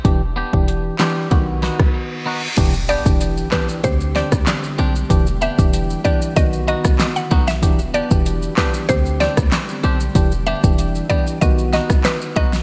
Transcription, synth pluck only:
X:1
M:4/4
L:1/16
Q:1/4=95
K:Em
V:1 name="Synth pluck"
z16 | z2 d z3 B z c z d z4 z | z2 e z3 d z ^d z d z2 f z e | z2 d z3 B z c z d z4 z |
z2 e z3 d z ^d z d z B z d z |]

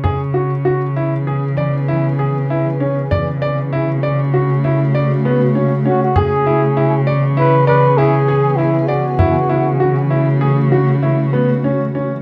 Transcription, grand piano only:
X:1
M:5/4
L:1/8
Q:1/4=98
K:Emix
V:1 name="Grand piano"
G F F E G d E G E C | d d E d F E d B, C C | G E E d E d E G E d | E E F E G F E B, C C |]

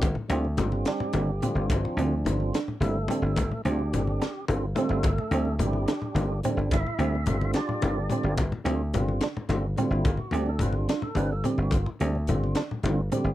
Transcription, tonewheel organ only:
X:1
M:6/8
L:1/16
Q:3/8=72
K:C
V:1 name="Tonewheel organ"
z6 [G,CDG]6 | [F,CDF]6 z2 [A,A]4- | [A,A]2 [DG]6 z2 [A,A]2- | [A,A]4 [DG]6 z2 |
[Ee]6 [DFGd]6 | z8 z3 E | F ^F G A B D =F A B A G ^F | F2 z8 z2 |]
V:2 name="Tonewheel organ" clef=bass
z2 [D,G,CF]2 [D,G,CF]2 z2 [D,G,CD]2 [D,G,CF]2 | z2 [D,G,CF]2 [D,G,CF]2 z2 [D,G,CE]2 [D,G,CD]2 | z2 [D,G,CF]2 [D,G,CD]2 z2 [D,G,CF]2 [D,G,CF]2 | z2 [D,G,CD]2 [D,G,CE]2 z2 [D,G,CF]2 [D,G,CD]2 |
z2 [D,G,CE]2 [D,G,CF]2 z2 [D,G,CF]2 [D,G,CF]2 | z2 [D,G,CF]2 [D,G,CF]2 z2 [D,G,CF]2 [D,G,CF]2 | z2 [D,G,CD]2 [D,G,CF]2 z2 [D,G,CD]2 [D,G,C]2 | z2 [D,G,CD]2 [D,G,CF]2 z2 [D,G,CF]2 [D,G,CG]2 |]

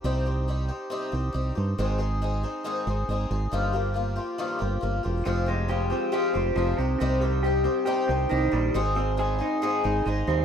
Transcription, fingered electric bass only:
X:1
M:4/4
L:1/8
Q:1/4=138
K:Cphr
V:1 name="Fingered electric bass" clef=bass
C,,4 z C,, C,, G,, | A,,,4 z A,,, A,,, A,,, | G,,,4 z G,,, G,,, =E,,, | F,,,4 z F,,, F,,, C,, |
C,,4 z C,, C,, B,,, | A,,,4 z A,,, A,,, E,, |]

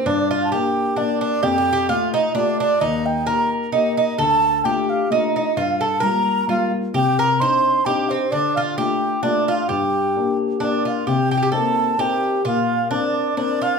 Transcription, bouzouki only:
X:1
M:3/4
L:1/16
Q:"Swing" 1/4=131
K:Gm
V:1 name="Bouzouki"
D2 F2 G4 D2 D2 | (3G2 G2 G2 F2 E2 D2 D2 | E4 B4 E2 E2 | A4 G4 E2 E2 |
F2 A2 B4 F2 z2 | G2 B2 c4 G2 C2 | D2 F2 G4 D2 F2 | G8 D2 F2 |
G2 G/2 G/2 G A4 G4 | F4 D4 D2 F2 |]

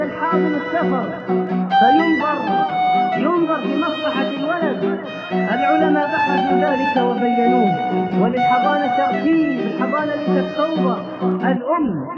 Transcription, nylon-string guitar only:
X:1
M:7/8
L:1/8
Q:1/4=127
K:none
V:1 name="Nylon-string guitar"
z [^F,B,^D^F] z [F,B,DF] z [F,B,DF] [F,B,DF] | z [G,B,EG] z [G,B,EG] z [G,B,EG] [G,B,EG] | z [G,B,EG] z [G,B,EG] z [G,B,EG] [G,B,EG] | z [^F,B,^D^F] z [F,B,DF] z [F,B,DF] [F,B,DF] |
z [^F,B,^D^F] z [F,B,DF] z [F,B,DF] [F,B,DF] | z [G,B,EG] z [G,B,EG] z [G,B,EG] [G,B,EG] | z [^F,B,^D^F] z [F,B,DF] z [F,B,DF] [F,B,DF] |]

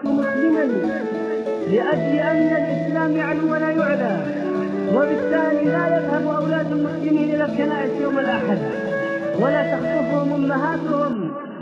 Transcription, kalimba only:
X:1
M:12/8
L:1/8
Q:3/8=130
K:Amix
V:1 name="Kalimba"
e2 A3 f2 e2 c3 | B2 E3 c2 B2 G3 | d2 G3 e2 d2 B3 | z2 E3 c2 B2 G3 |
e2 A3 f2 e2 c3 | B2 E3 c2 B2 G3 |]
V:2 name="Kalimba"
A,2 z E2 A,2 z A2 E2 | E,2 z B,2 E,2 z E2 B,2 | G,2 z D2 G,2 z G2 D2 | E,2 z B,2 E,2 z E2 B,2 |
A,2 z E2 A,2 z A2 E2 | E,2 z B,2 E,2 z E2 B,2 |]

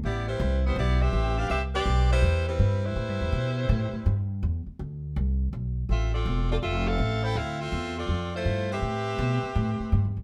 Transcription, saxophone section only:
X:1
M:4/4
L:1/8
Q:"Swing" 1/4=164
K:Am
V:1 name="Saxophone section"
[B,EGd] [G,EBc]2 [G,B,Ec] [B,EGd] [CGBe]2 [DGBf] | [CGBe] [CGBd]2 [G,EBc]2 [G,CEB]2 [G,EBc]- | [G,EBc]6- [G,EBc] z | z8 |
[CFAe] [CFAd]2 [CFAd] [CFAe] [CAef]2 [EAcg] | [CEAf] [CFAe]2 [CFAd]2 [A,EFc]2 [CGBe]- | [CGBe]6- [CGBe] z |]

